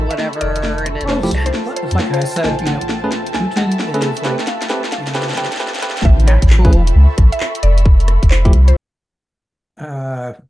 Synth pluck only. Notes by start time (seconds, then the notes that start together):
0.11 E5
0.41 D5
1.09 C5
1.46 C5
1.76 C5
2.14 C5
2.44 G#5
2.67 F#5
3.34 G#5
3.57 F#5
4.25 G5
4.47 F5
4.70 G5
4.92 F5
5.15 G5
5.37 G5
5.60 G5
5.82 G5
6.05 E5
6.28 C#5
7.32 E5
7.63 D5
8.31 C5
8.68 C5